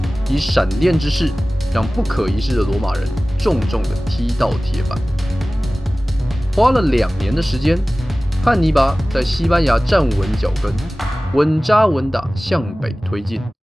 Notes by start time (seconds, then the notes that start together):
Already playing: F#3 C#4
0.04 A3, kick, snare, closed hi-hat, ride
0.15 snare, closed hi-hat
0.26 F#1 F#2, open hi-hat, ride
0.38 F#1, closed hi-hat
0.49 F#2, kick, closed hi-hat, ride
0.60 closed hi-hat, ride
0.71 F#1 F#2, open hi-hat, ride
0.82 F#1 B2, snare, closed hi-hat
0.93 F#2, kick, snare, closed hi-hat, ride
1.05 F#2, closed hi-hat
1.16 F#1 F#2, snare, open hi-hat, ride
1.27 F#1, closed hi-hat
1.38 C#3, kick, closed hi-hat, ride
1.50 F#2, closed hi-hat
1.61 F#1 F#2, open hi-hat, ride
1.72 F#1 F#2, closed hi-hat, ride
1.83 A3, kick, snare, closed hi-hat, ride
1.94 closed hi-hat, ride
2.05 F#1 F#2, open hi-hat, ride
2.17 F#1, closed hi-hat
2.28 F#2, kick, closed hi-hat, ride
2.39 closed hi-hat
2.50 F#1 F#2, kick, open hi-hat, ride
2.61 F#1 B2, closed hi-hat
2.72 F#2, kick, snare, closed hi-hat, ride
2.84 F#2, closed hi-hat
2.95 F#1 F#2, open hi-hat, ride
3.06 F#1, closed hi-hat
3.17 C#3, kick, closed hi-hat, ride
3.29 F#2, snare, closed hi-hat
3.40 F#1 F#2, open hi-hat, ride
3.51 F#1 F#2, closed hi-hat, ride
3.62 A3, kick, snare, closed hi-hat, ride
3.73 snare, closed hi-hat
3.84 F#1 F#2, open hi-hat, ride
3.96 F#1, closed hi-hat
4.07 F#2, kick, closed hi-hat, ride
4.18 closed hi-hat, ride
4.29 F#1 F#2, open hi-hat, ride
4.40 F#1 B2, snare, closed hi-hat
4.52 F#2, kick, snare, closed hi-hat, mid tom, ride
4.63 F#2, closed hi-hat
4.74 F#1 F#2, snare, open hi-hat, ride
4.85 F#1, closed hi-hat
4.96 C#3, kick, closed hi-hat, ride
5.08 F#2, closed hi-hat, mid tom
5.19 F#1 F#2, snare, open hi-hat, ride
5.30 F#1 F#2, closed hi-hat, ride
5.41 A3, kick, snare, closed hi-hat, ride
5.52 closed hi-hat, ride
5.63 F#1 F#2, mid tom, open hi-hat, ride
5.75 F#1, closed hi-hat
5.86 F#2, kick, closed hi-hat, ride
5.97 closed hi-hat
6.08 F#1 F#2, kick, open hi-hat, ride
6.20 F#1 B2, closed hi-hat, mid tom
6.31 F#2, kick, snare, closed hi-hat, ride
6.42 F#2, closed hi-hat
6.53 F#1 F#2, open hi-hat, ride
6.64 F#1, closed hi-hat
6.75 C#3, kick, closed hi-hat, mid tom, ride
6.87 F#2, snare, closed hi-hat
6.98 F#1 F#2, open hi-hat, ride
7.09 F#1 F#2, closed hi-hat, ride
7.20 A3, kick, snare, closed hi-hat, ride
7.32 snare, closed hi-hat, mid tom
7.43 F#1 F#2, open hi-hat, ride
7.54 F#1, closed hi-hat
7.65 F#2, kick, closed hi-hat, ride
7.76 closed hi-hat, ride
7.87 F#1 F#2, mid tom, open hi-hat, ride
7.99 F#1 B2, snare, closed hi-hat
8.10 F#2, kick, snare, closed hi-hat, ride
8.21 F#2, closed hi-hat
8.32 F#1 F#2, snare, open hi-hat, ride
8.44 F#1, closed hi-hat, mid tom
8.55 C#3, kick, closed hi-hat, ride
8.66 F#2, closed hi-hat
8.77 F#1 F#2, snare, open hi-hat, ride
8.88 F#1 F#2, snare, closed hi-hat
8.99 A3, kick, closed hi-hat, mid tom, ride
9.11 snare, closed hi-hat, ride
9.22 F#1 F#2, open hi-hat
9.33 F#1, closed hi-hat, ride
9.44 F#2, kick, closed hi-hat, ride
9.56 closed hi-hat, mid tom
9.67 F#1 F#2, kick, open hi-hat, ride
9.78 F#1 B2, closed hi-hat
9.89 F#2, kick, snare, closed hi-hat, ride
10.00 F#2, closed hi-hat
10.11 F#1 F#2, snare, mid tom, open hi-hat, ride
10.23 F#1, snare, closed hi-hat, ride
10.34 C#3, kick, snare, closed hi-hat, ride
10.45 F#2, snare, closed hi-hat
10.56 F#1 C#3, snare, open hi-hat, ride
10.67 F#1 F#2, closed hi-hat, mid tom
10.78 F#3, snare, closed hi-hat, ride
10.90 closed hi-hat
11.01 F#1 F#2, clap, open hi-hat, ride
11.12 F#1 B2, closed hi-hat
11.23 F#2
11.46 F#2
11.57 B2
11.68 F#2, mid tom
11.79 F#2
11.90 F#2
12.02 F#1
12.13 C#3
12.24 F#2, mid tom
12.35 F#2
12.47 F#2
12.58 A3
12.80 F#2, mid tom
12.91 F#1
13.02 F#2
13.25 F#2
13.36 B2, mid tom
13.47 F#2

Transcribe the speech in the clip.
以闪电之势让不可一世的罗马人重重的踢到铁板。花了两年的时间，汉尼拔在西班牙站稳脚跟，稳扎稳打向北推进。